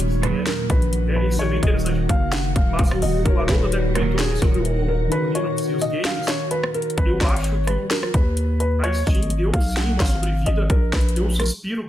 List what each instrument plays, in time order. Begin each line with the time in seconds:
Already playing: 808-style bass D#1, ambient pad A#2 D#3 F#4, synth keys D#3 D#4 F#4, felt piano C#5
0.00 closed hi-hat
0.23 string section D#2 A#2 F#3, felt piano B4, cross-stick, closed hi-hat
0.46 felt piano A#4, snare, closed hi-hat
0.70 808-style bass A#1, felt piano B4, kick, closed hi-hat
0.82 closed hi-hat
0.93 closed hi-hat
1.16 felt piano B4
1.36 synth keys D#3 D#4, felt piano C#5, closed hi-hat
1.40 synth keys F#4 A#4
1.62 808-style bass D#1, felt piano D#5, kick, closed hi-hat
1.86 closed hi-hat
2.09 808-style bass F#1, felt piano F5, kick, closed hi-hat
2.32 felt piano F#5, snare, closed hi-hat
2.55 808-style bass D#1, felt piano F5, kick, closed hi-hat
2.79 808-style bass D#1, kick, closed hi-hat
2.91 cross-stick
3.02 808-style bass D#1, felt piano D#5, open hi-hat
3.22 808-style bass D#1, synth keys D#3 D#4, felt piano A#4, kick, closed hi-hat
3.27 synth keys F#4 C#5
3.49 808-style bass D#1, felt piano B4, kick, snare, closed hi-hat
3.72 closed hi-hat
3.95 string section D#2 A#2 F#3, felt piano A#4, cross-stick, closed hi-hat
4.18 felt piano G#4, snare, closed hi-hat
4.42 808-style bass D#1, felt piano A#4, kick, closed hi-hat
4.54 closed hi-hat
4.65 closed hi-hat
4.88 felt piano A#4
5.08 synth keys D#3 D#4
5.12 synth keys F#4 A#4, felt piano B4, closed hi-hat
5.35 felt piano C#5, closed hi-hat
5.58 closed hi-hat
5.82 felt piano D#5, closed hi-hat
6.05 felt piano F5, snare, closed hi-hat
6.28 felt piano C#5, snare, closed hi-hat
6.51 felt piano B4, closed hi-hat
6.63 cross-stick
6.74 felt piano A#4, closed hi-hat
6.82 closed hi-hat
6.90 closed hi-hat
6.98 808-style bass G#1, felt piano B4, kick, closed hi-hat
7.21 808-style bass G#1, felt piano C#5, kick, snare, closed hi-hat
7.29 closed hi-hat
7.36 closed hi-hat
7.44 closed hi-hat
7.67 felt piano B4, cross-stick, closed hi-hat
7.91 felt piano A#4, snare, closed hi-hat
8.03 cross-stick
8.14 808-style bass D#2, felt piano B4, kick, closed hi-hat
8.37 closed hi-hat
8.60 felt piano B4, closed hi-hat
8.83 felt piano C#5, closed hi-hat
9.07 808-style bass G#1, kick, closed hi-hat
9.15 closed hi-hat
9.22 closed hi-hat
9.30 closed hi-hat
9.53 808-style bass B1, felt piano F5, kick, closed hi-hat
9.77 felt piano F#5, snare, closed hi-hat
10.00 808-style bass G#1, felt piano F5, kick, snare, closed hi-hat
10.23 closed hi-hat
10.46 808-style bass G#1, felt piano D#5, closed hi-hat
10.70 808-style bass A#1, felt piano A#4, kick, closed hi-hat
10.93 808-style bass A#1, felt piano B4, kick, snare, closed hi-hat
11.01 closed hi-hat
11.09 closed hi-hat
11.16 closed hi-hat
11.40 felt piano A#4, cross-stick, closed hi-hat